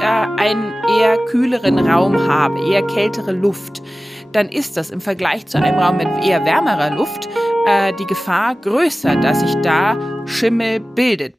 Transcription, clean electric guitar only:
Already playing: F4
0.40 G#4
0.83 A#4
2.14 A#4
5.62 F#4
6.05 G#4
6.92 G#4
7.36 A#4
7.79 C#5
9.09 G#4

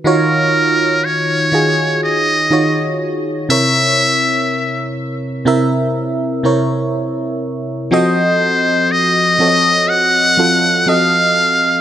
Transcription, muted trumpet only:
0.06 A#4
1.05 C#5
2.03 D#5
3.50 E5
7.93 C5
8.92 D#5
9.90 F#5
10.89 F5

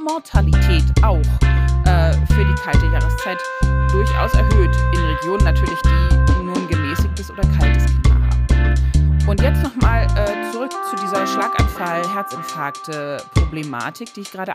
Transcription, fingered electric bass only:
0.35 D2
0.53 C2
0.97 B1
1.42 C2
1.85 D2
2.30 D2
2.74 A1
3.63 C2
4.34 B1
4.51 B1
5.40 C2
5.84 C2
6.11 C2
7.43 D2
7.61 C2
8.05 B1
8.50 C2
8.94 D2
9.39 D2
9.82 A1

